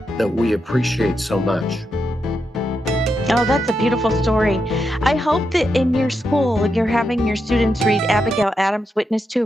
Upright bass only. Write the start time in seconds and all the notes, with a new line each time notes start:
0.08 E2
0.69 B1
1.31 A1
1.93 E1
2.55 C2
2.86 B1
3.17 A1
3.48 D2
3.79 C2
4.09 B1
4.40 A1
4.70 C2
5.01 D2
5.19 muted upright bass stroke
5.31 E2
5.63 F2
5.93 A2
6.25 G2
6.55 F2
6.86 E2
7.18 D2
7.49 C2
7.80 A1
8.11 G1
8.29 muted upright bass stroke